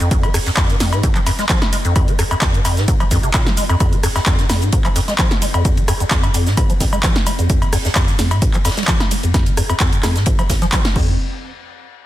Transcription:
0.00 F2, closed hi-hat, shaker
0.11 kick, closed hi-hat, ride, shaker
0.23 F3, closed hi-hat, cowbell, shaker
0.34 F2, cross-stick, open hi-hat, shaker
0.46 F2, snare, closed hi-hat, shaker
0.57 F2, kick, snare, clap, closed hi-hat, ride, cowbell, shaker
0.69 G2, snare, closed hi-hat, shaker
0.80 F2, snare, open hi-hat, ride, shaker
0.93 G#2, closed hi-hat, ride, cowbell, shaker
1.03 G#2, kick, closed hi-hat, ride, shaker
1.15 F3, clap, closed hi-hat, ride, shaker
1.26 F2, snare, open hi-hat, ride, cowbell, shaker
1.39 G#3, snare, closed hi-hat, shaker
1.49 F3, kick, snare, clap, closed hi-hat, ride, shaker
1.62 snare, closed hi-hat, cowbell, shaker
1.73 G#3, open hi-hat, ride, shaker
1.85 F2, closed hi-hat, ride, shaker
1.96 kick, closed hi-hat, ride, cowbell, shaker
2.08 F3, closed hi-hat, ride, shaker
2.19 F2, cross-stick, open hi-hat, ride, shaker
2.31 F2, closed hi-hat, cowbell, shaker
2.41 F2, kick, snare, clap, closed hi-hat, ride, shaker
2.54 G2, closed hi-hat, ride, shaker
2.65 F2, open hi-hat, ride, cowbell, shaker
2.77 G#2, snare, closed hi-hat, shaker
2.88 G#2, kick, closed hi-hat, ride, shaker
3.00 F3, closed hi-hat, cowbell, shaker
3.11 F2, kick, snare, open hi-hat, ride, shaker
3.23 C3, closed hi-hat, shaker
3.34 A#2, kick, snare, clap, closed hi-hat, ride, cowbell, shaker
3.46 G#3, snare, closed hi-hat, shaker
3.57 G#3, open hi-hat, ride, shaker
3.69 F2, closed hi-hat, cowbell, shaker
3.80 F2, kick, closed hi-hat, ride, cowbell, shaker
3.93 F3, closed hi-hat, shaker
4.03 F2, cross-stick, open hi-hat, shaker
4.16 F2, snare, closed hi-hat, cowbell, shaker
4.26 F2, kick, snare, clap, closed hi-hat, ride, shaker
4.39 G2, snare, closed hi-hat, shaker
4.49 F2, snare, open hi-hat, ride, cowbell, shaker
4.62 G#2, closed hi-hat, ride, shaker
4.72 G#2, kick, closed hi-hat, ride, shaker
4.84 F3, clap, closed hi-hat, ride, cowbell, shaker
4.96 F2, snare, open hi-hat, ride, shaker
5.08 G#3, snare, closed hi-hat, shaker
5.18 F3, kick, snare, clap, closed hi-hat, ride, cowbell, shaker
5.31 snare, closed hi-hat, shaker
5.42 G#3, open hi-hat, ride, shaker
5.54 F2, closed hi-hat, ride, cowbell, shaker
5.65 F2, kick, closed hi-hat, ride, shaker
5.77 F3, closed hi-hat, ride, shaker
5.88 F2, cross-stick, open hi-hat, ride, cowbell, shaker
6.00 F2, closed hi-hat, shaker
6.11 F2, kick, snare, clap, closed hi-hat, ride, shaker
6.23 G2, closed hi-hat, ride, cowbell, shaker
6.34 F2, open hi-hat, ride, shaker
6.46 G#2, snare, closed hi-hat, shaker
6.57 G#2, kick, closed hi-hat, ride, cowbell, shaker
6.70 F3, closed hi-hat, shaker
6.80 F2, kick, snare, open hi-hat, ride, shaker
6.93 G#3, closed hi-hat, cowbell, shaker
7.03 F3, kick, snare, clap, closed hi-hat, ride, shaker
7.16 snare, closed hi-hat, shaker
7.26 G#3, open hi-hat, ride, cowbell, shaker
7.39 F2, closed hi-hat, shaker
7.49 F2, kick, closed hi-hat, ride, shaker
7.62 F3, closed hi-hat, cowbell, shaker
7.73 F2, cross-stick, open hi-hat, shaker
7.85 F2, snare, closed hi-hat, shaker
7.95 F2, kick, snare, clap, closed hi-hat, ride, cowbell, shaker
8.08 G2, snare, closed hi-hat, shaker
8.19 F2, snare, open hi-hat, ride, shaker
8.31 G#2, closed hi-hat, ride, cowbell, shaker
8.42 G#2, kick, closed hi-hat, ride, shaker
8.53 F3, clap, closed hi-hat, ride, shaker
8.65 F2, snare, open hi-hat, ride, cowbell, shaker
8.71 snare, ride
8.77 G#3, snare, closed hi-hat, ride, shaker
8.83 snare, ride
8.88 F3, kick, snare, clap, closed hi-hat, ride, shaker
9.00 snare, closed hi-hat, cowbell, shaker
9.11 G#3, open hi-hat, ride, shaker
9.23 F2, closed hi-hat, ride, shaker
9.34 F2, kick, snare, closed hi-hat, ride, cowbell, shaker
9.46 F3, closed hi-hat, ride, shaker
9.57 F2, cross-stick, open hi-hat, ride, shaker
9.70 F2, closed hi-hat, cowbell, shaker
9.80 F2, kick, snare, clap, closed hi-hat, ride, shaker
9.92 G2, closed hi-hat, ride, shaker
10.03 F2, cross-stick, snare, clap, open hi-hat, ride, cowbell, shaker
10.16 G#2, snare, closed hi-hat, shaker
10.26 G#2, kick, closed hi-hat, ride, shaker
10.39 F3, closed hi-hat, cowbell, shaker
10.50 D#2, kick, snare, open hi-hat, ride, shaker
10.62 F3, snare, closed hi-hat, shaker
10.72 F3, kick, snare, clap, closed hi-hat, ride, cowbell, shaker
10.85 snare, closed hi-hat, ride, shaker
10.96 F2, kick, crash

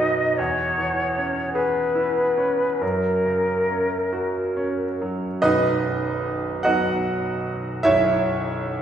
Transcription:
Already playing: B1 F#2 F#4 B4 D#5
0.00 D#4
0.37 E2 C#5
0.78 E3
1.17 C#4
1.53 G#4 B4
1.95 E4
2.37 C#4
2.81 F#2 A#4
3.25 C#3
3.70 C#4
4.13 F#4
4.57 C#4
5.02 F#3
5.42 B0 B1 D#4 B4 D#5
6.63 F#3 B3 D#4 F#4 D#5 F#5
7.83 B0 B1 E4 C#5 E5

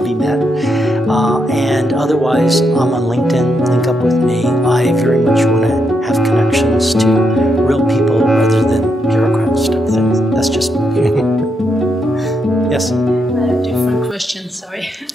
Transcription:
0.00 F#4
0.20 D3 C#4
0.41 F#4
0.63 A2 C#4
0.84 F#4
1.06 D3 A3
1.27 F#4
1.48 A2 C#4
1.69 F#4
1.91 D3 C#4
2.12 G#4
2.33 E3 C#4
2.54 G#4
2.76 B2 C#4
2.96 F#4
3.17 E3 C#4
3.39 F#4
3.59 B2 C#4
3.80 F#4
4.00 E3 B3
4.22 F#4
4.43 B2 C#4
4.64 F#4
4.85 E3 C#4
5.06 G#4
5.26 A2 C#4
5.47 A4
5.68 E2 C#4
5.89 F#4
6.09 A2 C#4
6.32 F#4
6.52 E2 C#4
6.72 F#4
6.94 A2 A3
7.15 F#4
7.36 E2 C#4
7.57 F#4
7.78 A2 C#4
7.98 G#4
8.20 A2 C#4
8.41 A4
8.61 E2 C#4
8.83 F#4
9.04 A2 C#4
9.25 F#4
9.46 E2 C#4
9.67 F#4
9.88 A2 A3
10.10 F#4
10.32 E2 C#4
10.53 F#4
10.75 A2 C#4
10.96 G#4
11.17 B2 B3
11.38 A4
11.59 F#2 A3
11.81 F#4
12.02 B2 D4
12.23 A4
12.44 F#2 A3
12.65 A4
12.86 B2 B3
13.07 F#4
13.29 F#2 B3
13.49 F#4
13.71 B2 B3
13.91 A4

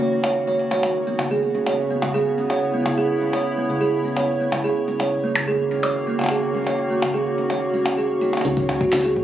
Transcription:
Already playing: D#3 A#3 F#4 C#5
0.24 C#5, percussion blips
0.47 C#5
0.71 C#5, percussion blips
0.83 C#3 C#5, percussion blips
1.07 B3
1.19 C#3 B3, percussion blips
1.31 G#4
1.42 C#5
1.55 C#4
1.66 C#5, percussion blips
1.86 E4
1.90 B3
2.02 C#3, percussion blips
2.14 G#4
2.38 C#4
2.50 C#5, percussion blips
2.74 B3
2.86 C#3, percussion blips
2.98 G#4
3.22 C#4
3.33 C#5, percussion blips
3.57 B3
3.69 C#3
3.81 G#4
4.05 C#4
4.17 C#5, percussion blips
4.41 B3
4.52 C#3, percussion blips
4.64 D#3 G#4
4.73 A#3
4.88 C#4
5.00 C#5, percussion blips
5.24 A#3
5.32 C#3 F#4, percussion blips
5.48 G#4
5.71 C#4
5.83 C#5, percussion blips
6.07 A#3
6.19 C#3, percussion blips
6.21 percussion blips
6.24 percussion blips
6.26 percussion blips
6.29 G#4, percussion blips
6.55 C#4
6.67 C#5, percussion blips
6.90 A#3
7.02 C#3, percussion blips
7.14 G#4
7.38 C#4
7.50 C#5, percussion blips
7.74 C#4
7.86 C#4, percussion blips
7.98 G#4
8.21 D#4
8.33 percussion blips
8.37 percussion blips
8.41 C#2 C#3 C#4, closed hi-hat, percussion blips
8.57 B3, kick, closed hi-hat
8.69 percussion blips
8.81 F#4, kick, closed hi-hat
8.93 C#2, snare, closed hi-hat, percussion blips
9.05 E4 G#4, closed hi-hat
9.16 kick

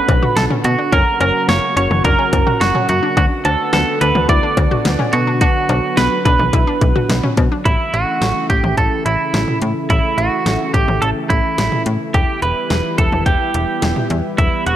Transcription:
Already playing: D3 A3 B3 C#4 F#4 B4
0.09 B1, kick, closed hi-hat, cowbell
0.23 F#4, mid tom
0.36 B1 A4, snare, closed hi-hat
0.50 C#4, mid tom
0.64 B2 F#4, closed hi-hat
0.79 D4
0.92 F#1 C#3 F#3 A#3 C#4 A#4, kick, closed hi-hat
1.20 F#1 C#4 A#4, closed hi-hat, cowbell
1.49 F#1 A#3 C#5, snare, closed hi-hat
1.76 F#1 C#4 C#5, closed hi-hat
1.91 F#1, mid tom
2.04 F#1 D4 A#4, kick, closed hi-hat
2.19 C#4
2.33 F#1, kick, closed hi-hat, cowbell
2.47 F#4, mid tom
2.61 F#1 F#4, snare, closed hi-hat
2.75 C#4, mid tom
2.89 F#2 F#4, closed hi-hat
3.03 D4
3.17 D2 D3 A3 B3 D4 F#4, kick, closed hi-hat
3.45 D2 D4 A4, closed hi-hat, cowbell
3.73 D2 B3 A4, snare, closed hi-hat
4.01 D2 D4 B4, closed hi-hat
4.15 D2, mid tom
4.29 D2 E4 D5, kick, closed hi-hat
4.43 D4
4.57 D2, kick, closed hi-hat, cowbell
4.71 F#4, mid tom
4.85 D2, snare, closed hi-hat
4.99 C#4, mid tom
5.13 B2 F#3 F#4, closed hi-hat
5.27 D4
5.41 D4 F#4, kick, closed hi-hat
5.69 B1 D4, closed hi-hat, cowbell
5.97 B1 B3 B4, snare, closed hi-hat
6.25 B1 D4 B4, kick, closed hi-hat
6.39 B1, mid tom
6.53 B1 E4, kick, closed hi-hat
6.67 D4
6.81 B1, kick, closed hi-hat
6.96 F#4, mid tom
7.09 B1, snare, closed hi-hat
7.23 C#4, mid tom
7.37 B2, kick, closed hi-hat, cowbell
7.52 D4
7.65 A1 C#3 E3 A3 E4, kick, closed hi-hat
7.94 A1 F#4, closed hi-hat
8.21 A1, snare, closed hi-hat
8.50 A1 G4, kick, closed hi-hat
8.64 A1, mid tom
8.77 A1 A4, kick, closed hi-hat
9.06 A1 E4, closed hi-hat
9.34 A1, snare, closed hi-hat
9.48 mid tom
9.62 A2, closed hi-hat
9.90 A1 E4, kick, closed hi-hat
10.18 A1 F#4, closed hi-hat
10.46 A1, snare, closed hi-hat
10.74 A1 G4, kick, closed hi-hat
10.88 A1, mid tom
11.02 A1 A4, closed hi-hat
11.30 A1 E4, kick, closed hi-hat
11.58 A1, snare, closed hi-hat
11.72 mid tom
11.86 A2, closed hi-hat
12.14 E1 G3 B3 E4 G4, kick, closed hi-hat
12.42 E1 B4, closed hi-hat
12.70 E1, snare, closed hi-hat
12.98 E1 A4, kick, closed hi-hat
13.12 E1, mid tom
13.26 E1 G4, kick, closed hi-hat
13.54 E1, closed hi-hat
13.82 E1, snare, closed hi-hat
13.96 mid tom
14.10 E2, closed hi-hat
14.38 E1 E4, kick, closed hi-hat
14.66 E1 F#4, closed hi-hat

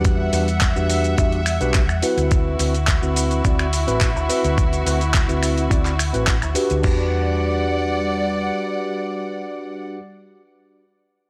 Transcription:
Already playing: E2 G3 D4 F#4 G4 B4 F#5
0.05 E5, kick, closed hi-hat, shaker
0.32 E2 D4 F#4 G4 B4, open hi-hat, shaker
0.48 closed hi-hat, shaker
0.61 kick, clap, closed hi-hat, shaker
0.76 E2 D4 F#4 G4 B4, shaker
0.90 open hi-hat, shaker
1.04 closed hi-hat, shaker
1.17 E2 D4 F#4 G4 E5, kick, closed hi-hat, shaker
1.32 closed hi-hat
1.46 finger snap, open hi-hat, shaker
1.60 B1 D4 F#4 G4 B4, closed hi-hat, shaker
1.74 kick, clap, closed hi-hat, shaker
1.89 E2, finger snap, shaker
2.02 C4 E4 F#4 B4, open hi-hat, shaker
2.17 D2, closed hi-hat, shaker
2.31 E4 F#4, kick, closed hi-hat, shaker
2.59 D2 C4 E4 F#4 B4, open hi-hat, shaker
2.74 closed hi-hat, shaker
2.87 kick, clap, closed hi-hat, shaker
3.02 D2 C4 E4 F#4 B4, shaker
3.16 open hi-hat, shaker
3.31 closed hi-hat, shaker
3.44 D2 C4 E4 F#4 D5, kick, closed hi-hat, shaker
3.59 finger snap, closed hi-hat
3.73 open hi-hat, shaker
3.87 A1 C4 E4 F#4 B4, closed hi-hat, shaker
4.01 kick, clap, closed hi-hat, shaker
4.16 D2, shaker
4.29 C4 E4 F#4 B4, open hi-hat, shaker
4.44 D2, closed hi-hat, shaker
4.58 kick, closed hi-hat, shaker
4.73 closed hi-hat, shaker
4.85 D2 C4 E4 F#4 B4, open hi-hat, shaker
5.01 closed hi-hat, shaker
5.14 kick, clap, closed hi-hat, shaker
5.28 D2 C4 E4 F#4 B4, closed hi-hat, shaker
5.43 finger snap, open hi-hat, shaker
5.58 closed hi-hat, shaker
5.70 D2 C4 E4 F#4 D5, kick, closed hi-hat, shaker
5.85 clap, closed hi-hat, shaker
5.99 finger snap, open hi-hat, shaker
6.13 A1 C4 E4 F#4 B4, closed hi-hat, shaker
6.27 kick, clap, closed hi-hat, shaker
6.42 D2, finger snap, closed hi-hat, shaker
6.54 D4 F#4 G4 B4, open hi-hat, shaker
6.70 D2, closed hi-hat, shaker
6.82 E2 G3 D4 F#4 G4 B4 D5 F#5, kick, crash

